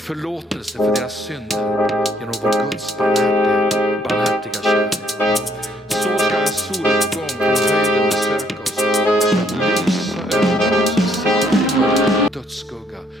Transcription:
0.51 kick
0.68 closed hi-hat
0.79 G#3 C4 D#4 G4
0.96 closed hi-hat
1.51 G#3 C4 D#4 G4, kick, closed hi-hat
1.78 G#3 C4 D#4 G4
1.89 G#3 C4 D#4 G4, kick
2.06 closed hi-hat
2.33 closed hi-hat
2.44 G#3 C4 D#4 G4
2.53 closed hi-hat
2.72 kick
2.88 closed hi-hat
2.99 G#3 C4 D#4 G4
3.16 closed hi-hat
3.71 G#3 C4 D#4 G4, kick, closed hi-hat
4.09 G#3 C4 D#4 G4, kick
4.26 kick, closed hi-hat
4.54 closed hi-hat
4.64 G#3 C4 D#4 G4
4.92 kick, closed hi-hat, cabasa
5.08 closed hi-hat, cabasa
5.19 G#3 C4 D#4 G4
5.36 closed hi-hat, cabasa
5.47 cabasa
5.63 cabasa
5.91 G#3 C4 D#4 G4, kick, closed hi-hat, cabasa
6.02 cabasa
6.18 G#3 C4 D#4 G4, cabasa
6.29 G#3 C4 D#4 G4, kick
6.46 closed hi-hat, cabasa
6.58 cabasa
6.74 closed hi-hat, cabasa
6.84 G#3 C4 D#4 G4
7.01 closed hi-hat, cabasa
7.12 kick, cabasa
7.29 closed hi-hat, cabasa
7.40 G#3 C4 D#4 G4
7.56 closed hi-hat, cabasa
7.58 closed hi-hat
7.62 closed hi-hat
7.64 closed hi-hat, cabasa
7.84 cabasa
8.11 G#3 C4 D#4 G4, kick, closed hi-hat, cabasa
8.22 cabasa
8.39 cabasa
8.50 kick
8.66 kick, closed hi-hat, cabasa
8.77 G#3 C4 D#4 G4, cabasa
8.94 closed hi-hat, cabasa
9.04 G#3 C4 D#4 G#4
9.21 G#3 C4 D#4 G#4, closed hi-hat, cabasa
9.32 F1, snare, riser
9.49 F1, closed hi-hat
9.60 G#3 C4 D#4 G4
9.77 closed hi-hat
9.87 snare
10.04 D#1
10.31 G#3 C4 D#4 G4, closed hi-hat
10.42 F1, snare
10.59 D#1 G#3 C4 D#4 G4
10.70 G#3 C4 D#4 G4
10.86 closed hi-hat
10.97 snare
11.14 closed hi-hat
11.25 G#3 C4 D#4 G4
11.41 G#1, closed hi-hat
11.52 F1, snare
11.69 F1, closed hi-hat
11.80 G#3 C4 D#4 G4
11.96 closed hi-hat
12.07 snare
12.24 D#1

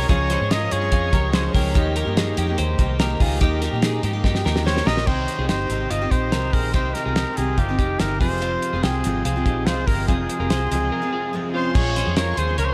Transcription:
0.09 C#2 C#3 F3 G#3 C#4 F4 G#4 C#5 C#6, kick, closed hi-hat
0.30 G#4 C5, snare, closed hi-hat
0.40 G#2 G#3 C#4 G#4
0.51 F4 A#4 D#5 D#6, snare, closed hi-hat
0.71 G2 F4 G#4 C#5 C#6, closed hi-hat
0.81 G#3 C#4 G#4
0.92 F2 F4 G#4, kick, closed hi-hat
1.12 C#2 F3 G#3 C#4 G4 G#4 A#4, kick, closed hi-hat
1.33 F3 G#3 C#4 G#4 C5, snare, closed hi-hat
1.53 C#2 F3 G#3 C#4 G4 G#4 A#4, kick, open hi-hat
1.74 D#2 D#3 A#3 D#4 G4, kick, closed hi-hat
1.96 G4 A#4, closed hi-hat
2.05 G2 A#3 D#4 G4
2.17 D#4 G#4, snare, closed hi-hat
2.37 F2 D#4 G4, closed hi-hat
2.47 A#3 D#4 G4
2.58 D#2 G4 C5, closed hi-hat
2.78 C2 D#3 A#3 D#4 G4, kick, closed hi-hat
2.99 D#3 A#3 D#4 G4 A#4, snare, closed hi-hat
3.20 C#2 D#3 A#3 D#4 F4 G4 G#4, kick, open hi-hat
3.41 D#2 D#3 A#3 D#4 G4, kick, closed hi-hat
3.62 G4 A#4, snare, closed hi-hat
3.72 A#2 A#3 D#4 G4
3.82 D#4 G#4, snare, closed hi-hat
4.03 G#2 D#4 G4, closed hi-hat
4.13 A#3 D#4 G4
4.24 G2 D#4 G4, kick, snare
4.35 snare
4.44 D#2 D#3 A#3 D#4 G4 A#4, snare
4.56 snare
4.65 D#3 A#3 D#4 G4 C5 C#5, snare
4.77 snare
4.86 A#1 D#3 A#3 D#4 G4 A#4 D#5, snare
4.97 snare
5.07 C2 C3 D#3 C4 D#4 G4 C5, kick, crash
5.28 closed hi-hat
5.38 C2 C4 D#4 F4 G4 G#4
5.49 G1 D#4 G4 C5, snare, closed hi-hat
5.70 G#1 C3 D#3 C4 D#4 G4, closed hi-hat
5.90 G1 C4 F4 D#5, closed hi-hat
6.01 C3 D#3 C4 D#4 G4
6.11 A#1 D#4 G4 C5, kick, closed hi-hat
6.32 C2 C3 D#3 C4 D#4 G4 A#4, snare, closed hi-hat
6.53 A#1 G#4 A#4 C5, kick, open hi-hat
6.74 C2 C3 D#3 C4 D#4 G4 C5, kick, closed hi-hat
6.94 A#4, snare, closed hi-hat
7.05 C2 C4 D#4 F4 G4 G#4
7.16 D#4 G4, snare, closed hi-hat
7.37 C2 C3 D#3 C4 D#4 G4 G#4, closed hi-hat
7.58 G1 C4 F4 G4, kick, closed hi-hat
7.68 C3 D#3 C4 D#4 G4
7.79 F1 D#4 G4, kick, closed hi-hat
7.99 G1 C3 D#3 C4 D#4 G4 A#4, snare, closed hi-hat
8.20 F1 F2 C3 F3 G#3 C4 F4 G#4 C5, kick, open hi-hat
8.42 C4 F4, closed hi-hat
8.62 closed hi-hat
8.73 F1 F3 G#3 C4 F4 G#4
8.83 C2 C4 G#4 G5, snare, closed hi-hat
9.04 G#1 F2 C3 F3 G#3 C4 F4, closed hi-hat
9.24 C2 C4 F4 G#4, closed hi-hat
9.36 F2 C3 F3 G#3 C4 F4
9.46 A#1 D#4 G4, kick, closed hi-hat
9.66 C2 F2 C3 F3 G#3 C4 F4 G#4 C5, snare, closed hi-hat
9.87 G1 G4 A#4, kick, open hi-hat
10.08 F1 F2 C3 F3 G#3 C4 F4 G#4, kick, closed hi-hat
10.29 closed hi-hat
10.39 F1 F3 G#3 C4 F4 G4 A#4
10.50 C2 G#4 C5, snare, closed hi-hat
10.71 C#2 F2 C3 F3 G#3 C4 F4, closed hi-hat
10.92 F4 A#4
11.02 F2 C3 F3 G#3 C4 F4
11.13 F4 G#4
11.33 F2 C3 F3 G#3 C4 F4
11.54 C#4 F4 C5 C6
11.74 A#1 A#2 F3 G#3 C#4 F4 G#4 C#5 C#6, kick, crash
11.96 G#4 C5, snare, hi-hat pedal, open hi-hat
12.06 F2 G#3 C#4 G#4
12.17 F4 A#4 C#5 C#6, snare, hi-hat pedal, open hi-hat
12.37 D#2 F4 G#4 C5 C6, hi-hat pedal, open hi-hat
12.47 G#3 C#4 G#4
12.58 C#2 A#4 C#5 A#5, hi-hat pedal, open hi-hat
12.65 C5 C6

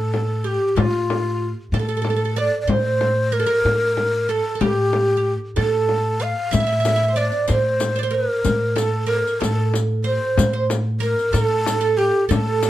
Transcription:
Already playing: A2 A4
0.14 frame drum
0.44 G4
0.69 G4
0.76 A2 F4, frame drum
1.10 frame drum
1.72 A2 A4, frame drum
1.79 A4
1.89 A4
1.97 A4
2.02 A4, frame drum
2.10 A4
2.16 A4
2.25 A4
2.36 D5
2.61 D5
2.67 A2 C5, frame drum
3.01 frame drum
3.32 A#4
3.40 A4
3.46 A#4
3.65 A2, frame drum
3.97 frame drum
4.29 A4
4.55 A4
4.61 A2 G4, frame drum
4.93 frame drum
5.17 G4
5.56 A2 A4, frame drum
5.89 frame drum
6.20 F5
6.51 A2 E5, riq, frame drum
6.60 E5
6.67 E5
6.73 E5
6.80 E5
6.85 E5, riq, frame drum
6.96 E5
7.03 E5
7.08 C5
7.16 D5, riq
7.32 riq
7.48 A2 C5, riq, frame drum
7.80 riq, frame drum
7.96 C5 D5
8.03 C5
8.11 A#4
8.15 A#4
8.44 A2, riq, frame drum
8.76 A4, riq, frame drum
9.07 A#4
9.11 riq
9.27 riq
9.41 A2 A4, riq, frame drum
9.74 riq, frame drum
10.04 C5
10.37 A2, riq, frame drum
10.53 C5
10.70 riq, frame drum
11.00 A#4, riq
11.19 riq
11.33 A2 A4 A#4, riq, frame drum
11.44 A4
11.66 riq, frame drum
11.81 A4
11.97 G4
12.29 A2 A4, riq, frame drum
12.63 riq, frame drum

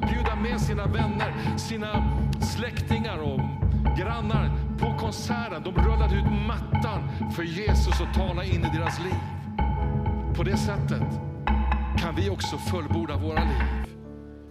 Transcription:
0.02 taiko, taiko low-mid, taiko mid, taiko high, high woodblock
0.26 taiko rim, high woodblock
0.41 taiko high
0.51 taiko, taiko high, high woodblock
0.61 taiko low-mid, taiko mid
0.85 taiko low-mid, taiko mid, taiko high
0.97 taiko low-mid, taiko mid, taiko high, high woodblock
1.21 taiko rim
1.36 taiko high
1.45 taiko low-mid, taiko mid, taiko high, high woodblock
1.83 taiko high
1.94 taiko, taiko low-mid, taiko mid, taiko high, high woodblock
2.06 taiko low-mid, taiko mid
2.17 taiko low-mid, taiko mid, taiko high
2.31 taiko high
2.41 taiko low-mid, taiko mid, taiko high, high woodblock
2.77 taiko low-mid, taiko mid
2.90 taiko low-mid, taiko mid, taiko high, high woodblock
3.14 taiko low-mid, taiko mid
3.25 taiko low-mid, taiko mid, taiko high
3.37 taiko low-mid, taiko mid, taiko high, high woodblock
3.62 taiko, taiko low-mid, taiko mid
3.74 taiko high
3.85 taiko, taiko low-mid, taiko mid, taiko high, high woodblock
4.10 taiko low-mid, taiko mid, high woodblock
4.22 taiko low-mid, taiko mid, taiko high
4.33 taiko, taiko low-mid, taiko mid, taiko high, high woodblock
4.71 taiko high
4.81 taiko low-mid, taiko mid, taiko high, high woodblock
5.04 taiko low-mid, taiko mid
5.19 taiko high
5.31 taiko high, high woodblock
5.67 taiko high
5.77 taiko, taiko low-mid, taiko mid, taiko high, high woodblock
6.01 taiko low-mid, taiko mid, high woodblock
6.13 taiko low-mid, taiko mid, taiko high
6.25 taiko, taiko low-mid, taiko mid, taiko high, high woodblock
6.62 taiko high
6.72 taiko low-mid, taiko mid, taiko high, high woodblock
6.96 taiko low-mid, taiko mid
7.10 taiko high
7.20 taiko high, high woodblock
7.57 taiko high
7.67 taiko, taiko low-mid, taiko mid, taiko high, high woodblock
7.92 taiko rim, high woodblock
8.05 taiko high
8.16 taiko, taiko high, high woodblock
8.27 taiko low-mid, taiko mid
8.51 taiko low-mid, taiko mid, taiko high
8.62 taiko low-mid, taiko mid, taiko high, high woodblock
8.87 taiko rim
9.00 taiko high
9.11 taiko low-mid, taiko mid, taiko high, high woodblock
9.47 taiko high
9.58 taiko, taiko low-mid, taiko mid, taiko high, high woodblock
9.70 taiko low-mid, taiko mid
9.82 taiko low-mid, taiko mid, taiko high, high woodblock
9.93 taiko low-mid, taiko mid, taiko high
10.06 taiko, taiko low-mid, taiko mid, taiko high, high woodblock
10.30 taiko low-mid, taiko mid
10.41 taiko low-mid, taiko mid, taiko high
10.52 taiko low-mid, taiko mid, taiko high, high woodblock
10.64 taiko low-mid, taiko mid
10.77 taiko low-mid, taiko mid
10.90 taiko high
11.01 taiko low-mid, taiko mid, taiko high, high woodblock
11.38 taiko high
11.48 taiko rim, taiko, taiko high, high woodblock
11.61 taiko high
11.72 taiko rim, taiko high
11.85 taiko high
11.95 taiko low-mid, taiko high, high woodblock
12.08 taiko high
12.18 taiko low-mid, taiko high
12.44 taiko high, high woodblock
12.56 taiko high
12.66 taiko low-mid, taiko high, high woodblock
12.78 taiko high
12.90 taiko low-mid, taiko high, high woodblock
13.02 taiko high
13.14 taiko low-mid
13.26 taiko high
13.37 taiko rim, taiko, taiko high, high woodblock
13.50 taiko high
13.60 taiko rim, taiko high
13.73 taiko high

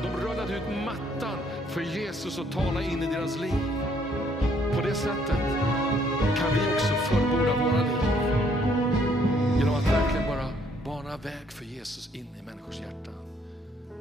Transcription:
Already playing: B1 B2 D#3 F#3 B3 D#4 F#4 B4 D#5
0.74 C#2 C#3 E3 G#3 C#4 E4 G#4 C#5
0.83 C#3
0.90 C#3
1.06 C#3
1.13 C#3
1.21 C#3
1.28 C#3
1.43 C#3
1.59 C#3
1.66 C#3 E4 F#4
1.74 C#3
1.82 C#3
1.89 C#3
1.97 C#3 E4
2.05 C#3
2.13 C#3
2.21 C#3
2.28 C#3 D#4
2.36 C#3
2.43 C#3
2.50 C#3
2.59 C#2 C#3 G#3 E4 G#4 E5, taiko
2.90 C#2 C#3 F#4
3.20 C#2 C#3 G#4
3.51 C#2 C#3 C#4 E4 G#4 C#5, taiko
3.80 C#2 C#3 F#4
4.10 C#2 C#3 G#4
4.41 C#2 C#3 G#3 G#4, taiko
4.70 C#2 C#3 F#4, taiko mid
5.01 C#2 C#3 C#4 G#4 C#5
5.31 C#2 C#3 C#4 F#4 G#4 C#5, taiko
5.61 C#2 C#3 E4 F#4, taiko mid
5.91 C#2 C#3 G#4, taiko mid
6.20 G#1 G#2 D#3 B3 D#4 B4 D#5, taiko
6.43 G#2
6.51 G#1 G#2 G#4 A#4, taiko mid
6.59 G#2
6.66 G#2
6.74 G#2
6.80 G#1 G#2 B4
6.89 G#2
6.96 G#2
7.04 G#2
7.11 G#1 G#2 B3 B4, taiko
7.27 G#2
7.33 G#2
7.40 G#1 G#2 A#4, taiko mid
7.48 G#2
7.56 G#2
7.64 G#2
7.71 G#1 G#2 B4, taiko mid
7.79 G#2
7.86 G#2
7.94 G#2
8.01 G#1 G#2 G#3 G#4 B4, taiko, cymbal swell
8.08 G#2
8.16 G#2
8.23 G#2
8.31 G#1 G#2 A#4, taiko mid
8.39 G#2
8.46 G#2
8.54 G#2
8.62 G#1 G#2 B3 B4
8.69 G#2
8.76 G#2
8.85 G#2
8.92 G#1 G#2 B3 G#4 B4, taiko high
8.98 G#2
9.06 G#2
9.14 G#2
9.21 G#1 G#2 A#4, taiko high
9.26 G#2
9.36 G#2
9.44 G#2
9.51 G#2, taiko low
9.55 G#1 G#2 B4
9.59 G#2
9.67 G#2
9.75 G#2
9.86 C#2 C#3 G#3 E4 E5, taiko, impact

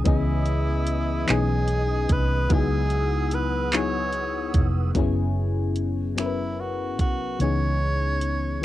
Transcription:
Already playing: D#6
0.04 C#2 E3 B3 C#4 E4 G#4 B4 D#5, kick, closed hi-hat
0.46 closed hi-hat
0.87 closed hi-hat
1.26 B1 E3 B3 C#4 D#4 G#4, clap, closed hi-hat
1.30 G#4
1.68 closed hi-hat
2.09 C2 B4, kick, closed hi-hat
2.49 C#2 F#3 B3 D#4 E4 B4 F#5 E6, kick, closed hi-hat
2.53 G#4
2.90 closed hi-hat
3.31 B4, closed hi-hat
3.72 F#3 B3 D#4 E4 G#4 C#5, clap, closed hi-hat
4.12 closed hi-hat
4.54 F1, kick, closed hi-hat
4.94 F#1 F#3 A#3 C#4 E4 G#4, kick, closed hi-hat
5.01 B3
5.76 closed hi-hat
6.15 F#3 B3 C#4 E4, finger snap, closed hi-hat
6.20 E4 A#4
6.26 B4
6.61 F#4
6.99 C2 F#4, kick, closed hi-hat
7.39 C#2 E3 B3 C#4 D#4 C#5, closed hi-hat
7.43 G#4
8.21 closed hi-hat
8.61 E3

